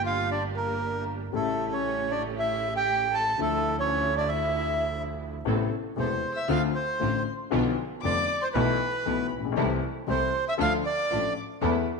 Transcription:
Already playing: grand piano G1 G2 D3 G3 A#3 G4, double bass G1, string section A#3 D4 G4
0.05 violin F4, bandoneon F5
0.31 violin D4, bandoneon D5
0.56 violin A#3, bandoneon A#4
1.31 grand piano A1 A2 C#3 G3 A3, double bass A1, string section A3 C#4 G4, violin A3
1.35 grand piano E4, bandoneon A4
1.72 violin C#4, bandoneon C#5
2.11 violin D4, bandoneon D5
2.35 violin E4, bandoneon E5
2.75 violin G4, bandoneon G5
3.12 violin A4, bandoneon A5
3.37 double bass D2, grand piano D2 D3 F3 A3 E4, string section D3 F3 E4, violin A3
3.42 bandoneon A4
3.79 violin C#4, bandoneon C#5
4.17 violin D4, bandoneon D5
4.28 violin E4, bandoneon E5
5.45 grand piano A1 A2 C3 A3 B3 E4, double bass A1, string section B3 C4 A4
5.96 grand piano E1 E2 C3 A3 B3 E4, double bass E1, string section B3 C4 A4, bandoneon C5, violin C6
6.35 bandoneon E5, violin E6
6.48 double bass D2, grand piano D2 D3 A3 C4 F4, string section C4 D4 F4, bandoneon F5, violin F6
6.75 bandoneon C5, violin C6
6.99 grand piano A1 A2 D3 A3 C4 F4, double bass A1, string section C4 D4 F4
7.51 grand piano B1 B2 D3 F3 B3 F4, double bass B1, string section B3 D4 F4
8.03 double bass F1, grand piano F1 F2 D3 F3 B3 F4, string section B3 D4 F4, bandoneon D5, violin D6
8.42 bandoneon C5, violin C6
8.53 double bass B1, grand piano B1 B2 E3 A3 B3 A4, string section A3 B3 E4, bandoneon B4, violin B5
9.05 grand piano B1 B2 E3 A3 B3 A4, double bass B1, string section A3 B3 E4
9.32 double bass A#1
9.38 grand piano A1
9.45 grand piano A#1
9.52 grand piano B1
9.57 grand piano C2 C3 E3 A3 C4 A4, double bass C2, string section A3 C4 E4
10.07 grand piano C2 C3 E3 A3 C4 A4, double bass C2, string section A3 C4 E4, bandoneon C5, violin C6
10.49 bandoneon E5, violin E6
10.58 grand piano D2 D3 F3 A3 D4 A4, double bass D2, string section A3 D4 F4, violin F6
10.62 bandoneon F5
10.86 bandoneon D5, violin D6
11.10 double bass A1, grand piano A1 A2 F3 A3 D4 A4, string section A3 D4 F4
11.61 double bass E2, grand piano E2 E3 A3 B3 A4, string section A3 B3 E4

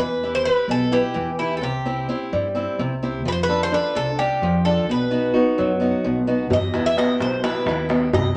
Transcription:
Already playing: upright bass E2
0.00 steel-string acoustic guitar E3, bouzouki B4
0.23 steel-string acoustic guitar E4 G4 B4
0.35 bouzouki C5
0.45 steel-string acoustic guitar E4 G4 B4, bouzouki B4
0.68 upright bass B1, steel-string acoustic guitar B2, bouzouki A4
0.92 steel-string acoustic guitar E4 G4 B4, bouzouki G4
1.14 upright bass E2, steel-string acoustic guitar E3
1.39 bouzouki E4, steel-string acoustic guitar E4 G4 B4
1.57 bouzouki A4
1.61 upright bass C2, steel-string acoustic guitar C3, bouzouki G4
1.86 steel-string acoustic guitar C4 E4 G4
2.09 steel-string acoustic guitar C4 E4 G4
2.33 upright bass G2, steel-string acoustic guitar G3
2.55 steel-string acoustic guitar C4 E4 G4
2.79 upright bass C2, steel-string acoustic guitar C3
3.03 steel-string acoustic guitar C4 E4 G4
3.25 upright bass F2, steel-string acoustic guitar F3, bouzouki B4
3.32 bouzouki C5
3.43 bouzouki B4
3.49 steel-string acoustic guitar D4 F4 A4
3.63 bouzouki C5
3.72 steel-string acoustic guitar D4 F4 A4, bouzouki B4
3.95 upright bass C2, steel-string acoustic guitar C3, bouzouki A4
4.19 steel-string acoustic guitar D4 F4 A4, bouzouki G4
4.42 upright bass F2, steel-string acoustic guitar F3
4.65 steel-string acoustic guitar D4 F4 A4, bouzouki A4
4.88 upright bass B1, steel-string acoustic guitar B2, bouzouki B4
5.11 steel-string acoustic guitar B3 D#4 F#4
5.33 steel-string acoustic guitar B3 D#4 F#4
5.58 upright bass F#2, steel-string acoustic guitar F#3
5.80 steel-string acoustic guitar B3 D#4 F#4
6.04 upright bass B1, steel-string acoustic guitar B2
6.27 steel-string acoustic guitar B3 D#4 F#4
6.50 upright bass E2, steel-string acoustic guitar E3, bouzouki D#5, darbuka dum
6.74 steel-string acoustic guitar B3 E4 G4, darbuka tek
6.86 bouzouki E5, darbuka tek
6.97 steel-string acoustic guitar B3 E4 G4, bouzouki D#5, darbuka tek
7.20 upright bass B1, steel-string acoustic guitar B2, bouzouki C5, darbuka tek
7.44 steel-string acoustic guitar B3 E4 G4, bouzouki B4, darbuka tek
7.56 darbuka tek
7.66 upright bass D#2, steel-string acoustic guitar E4, darbuka tek
7.89 steel-string acoustic guitar B3 E4 G4, darbuka tek
8.13 upright bass C2, steel-string acoustic guitar C3, bouzouki D#5, darbuka dum

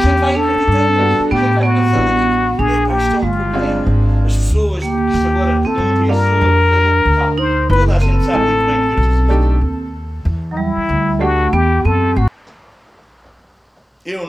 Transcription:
Already playing: vibraphone B3, muted trumpet G4
0.04 upright bass E2
0.35 vibraphone D4, muted trumpet A4
0.55 muted upright bass stroke
0.68 upright bass G2
0.98 upright piano G3 B3 D4 F#4
1.19 muted upright bass stroke
1.31 upright bass A2, vibraphone B3, muted trumpet G4
1.63 vibraphone B3, muted trumpet F#4
1.93 upright bass A1, upright piano G3 B3 D4 E4
2.59 upright bass A#1, vibraphone D4, muted trumpet G#4
2.90 vibraphone A#3, muted trumpet G4
3.10 muted upright bass stroke
3.22 upright bass G1, vibraphone G#3, muted trumpet F4
3.53 upright piano G#3 C4 C#4 F4
3.61 upright piano D4
3.87 upright bass G#1
4.50 upright bass D2
4.82 vibraphone A#3, muted trumpet G4
5.14 upright bass D#2
5.65 vibraphone C4, muted trumpet A4, muted upright bass stroke
5.78 upright bass G2
6.08 upright piano G3 A#3 D4 F4, vibraphone D4, muted trumpet A#4
6.42 upright bass F2
7.05 upright bass D2
7.38 vibraphone D#4, muted trumpet C5
7.70 upright bass F#1, vibraphone E4, muted trumpet B4
8.02 vibraphone C4, muted trumpet A4
8.21 muted upright bass stroke
8.32 upright bass A1, upright piano G#3 C4 E4 G#5
8.39 upright piano A3
8.97 upright bass B1
9.28 upright piano A3 D4 D#4 G4
9.61 upright bass D#2
10.25 upright bass E2
10.51 vibraphone F#3, muted trumpet D#4
10.57 vibraphone G3, muted trumpet E4
10.77 muted upright bass stroke
10.89 upright bass D2
11.19 upright piano A3 D4 F#4 G4, vibraphone A3, muted trumpet F#4
11.53 upright bass E2, vibraphone B3, muted trumpet G4
11.85 upright bass F#2, vibraphone C4, muted trumpet A4
12.16 upright bass G#1, vibraphone A3, muted trumpet F#4

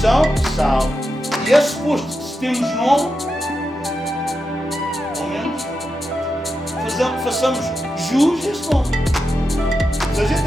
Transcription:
Already playing: string section D3 A3 C4 G4
0.02 detuned saw bass D1
0.24 claves
0.37 kick, shaker
0.45 clap
0.59 shaker
0.67 detuned saw bass D1
0.80 shaker
1.02 shaker
1.24 shaker
1.32 clean electric guitar G4, clap
1.46 claves, shaker
1.55 clap
1.68 shaker
1.75 string section E2 E3 G3 D4, clean electric guitar E4, synth texture B4
2.11 shaker
2.33 shaker
2.54 shaker
2.62 digital synth lead E5
2.98 shaker
3.06 clean electric guitar F#4
3.20 shaker
3.28 digital synth lead A5
3.41 shaker
3.49 clean electric guitar D4
3.85 digital synth lead G5, shaker
4.06 shaker
4.28 shaker
4.72 digital synth lead B5, shaker
4.93 shaker
5.15 shaker
5.45 clean electric guitar E4
5.59 shaker
5.80 shaker
6.02 shaker
6.11 digital synth lead E5
6.45 shaker
6.67 shaker
6.76 digital synth lead A5
6.89 shaker
7.11 digital synth lead G5
7.33 digital synth lead E5, shaker
7.54 shaker
7.76 shaker
7.85 clean electric guitar G4
8.20 shaker
8.41 shaker
8.63 shaker
8.71 detuned saw bass E1, string section B2 E3 D4 G4, kick
8.85 shaker
8.93 clean electric guitar A4, claves
9.06 kick, shaker
9.15 clap
9.28 shaker
9.50 shaker
9.58 clean electric guitar D5, digital synth lead E5
9.72 claves
9.80 detuned saw bass E1, kick, claves
9.93 shaker
10.01 detuned saw bass F#1, clean electric guitar A4, clap
10.15 shaker
10.24 digital synth lead A5
10.36 shaker

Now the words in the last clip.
são sal. E é suposto que se temos nome, ao menos, façamos jus a esse nome. Se a gente